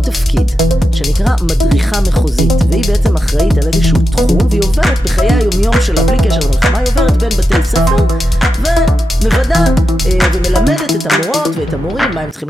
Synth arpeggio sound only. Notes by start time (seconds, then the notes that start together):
0.37 B3
0.59 E3
0.71 C4
0.82 E3
0.93 E3
1.27 B3
1.60 E4
1.71 D3
2.16 B3
2.39 E3
2.50 C4
2.61 E3
2.72 E3
3.06 B3
3.39 E4
3.50 D3
3.73 E3
3.84 E3
3.95 E3
4.18 B3
4.29 F3
4.40 E3
4.51 E3
4.85 B3
5.18 E4
5.30 D3
5.74 B3
5.97 E3
6.08 C4
6.19 E3
6.30 E3
6.64 B3
6.98 E4
7.09 D3
7.53 B3
7.76 E3
7.87 C4
7.98 E3
8.09 E3
8.43 B3
8.77 E4
8.88 D3
9.32 B3
9.55 E3
9.66 C4
9.77 E3
9.89 E3
10.22 B3
10.56 E4
10.67 D3
10.89 E3
11.12 G3
11.34 E3
11.45 E3
11.56 E3
11.68 E3
12.01 B3